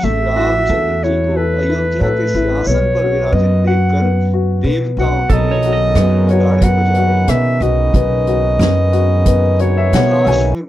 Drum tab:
HH |--------|--------|xxxxxxxx|xxxxxxxx|
SD |--------|--------|--r---r-|--o---o-|
BD |--------|--------|o---o---|o---o---|